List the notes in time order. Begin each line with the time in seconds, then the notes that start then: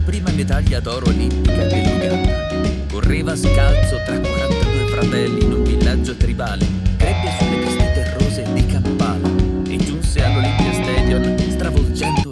Already playing: D#2
0.13 snare, ride
0.27 F#2, snare, ride
0.52 kick, snare, ride
0.67 D#2, kick, snare, ride
0.92 snare, ride
1.05 C#2 F#3 A#3 C#4 D#4 F#4, snare, ride
1.30 snare, ride
1.45 F#2 F3 A3 C4 D4 F4, kick, snare, ride
1.49 D#5
1.61 C#5
1.70 F#3 A#3 C#4 D#4 F#4 F#5, snare, ride
1.85 F2 D#5, snare, ride
2.01 C#5
2.10 F#3 A#3 C#4 D#4 F#4 F#5, snare, ride
2.24 D#2 D#5, kick, snare, ride
2.50 F#3 A#3 C#4 D#4 F#4, snare, ride
2.64 C#2, snare, ride
2.90 snare, ride
3.03 A#1 F#3 A#3 C#4 D#4 F#4, kick, snare, ride
3.29 snare, ride
3.43 F#1 C#5, snare, ride
3.69 D#5, kick, snare, ride
3.83 A#1, kick, snare, ride
4.08 F#3 A#3 C#4 D#4 F#4, snare, ride
4.23 C#2 C#5, snare
4.37 snare
4.50 A#4, snare
4.62 G#1 G#4, kick, snare, ride
4.88 snare, ride
5.01 A#1 F#3 G#3 B3 D#4 F#4, snare, ride
5.27 snare, ride
5.41 B1 F#3 G#3 B3 D#4 F#4, kick, snare, ride
5.66 snare, ride
5.81 C#2, snare, ride
6.06 muted upright bass stroke, snare, ride
6.21 B1, kick, snare, ride
6.46 snare, ride
6.61 F#2, snare, ride
6.86 kick, snare, ride
7.00 F2 D#5 F#5, kick, snare, ride
7.26 D#5 F#5, snare, ride
7.40 E2 F#3 G#3 B3 D#4 F#4 B4 G#5, snare, ride
7.66 B4 G#5, snare, ride
7.79 D#2 D#5, kick, snare, ride
8.06 snare, ride
8.20 G#2, snare, ride
8.46 F#3 A#3 C#4 D#4 F#4, snare, ride
8.59 F#2, kick, snare, ride
8.85 F#3 A#3 C#4 D#4 G#4, muted upright bass stroke, snare, ride
8.98 F2, snare, ride
9.24 F#3 A#3 C#4 D#4 F#4, snare, ride
9.39 D#2, kick, snare, ride
9.66 snare, ride
9.78 C#2, snare, ride
10.04 kick, snare, ride
10.18 G#1 D#5 F#5, kick, snare, ride
10.44 D#5 F#5, snare, ride
10.57 A#1 F#3 A#3 C#4 D#4 F#4 D#5 G#5, snare, ride
10.83 D#5 G#5, snare, ride
10.97 B1 F#3 A#3 B3 D#4 F#4 D#5, kick, snare, ride
11.24 snare, ride
11.37 C#2, snare, ride
11.64 snare, ride
11.77 D#2, kick, snare, ride
12.03 A#5, snare, ride
12.16 F#2 G#5, snare, ride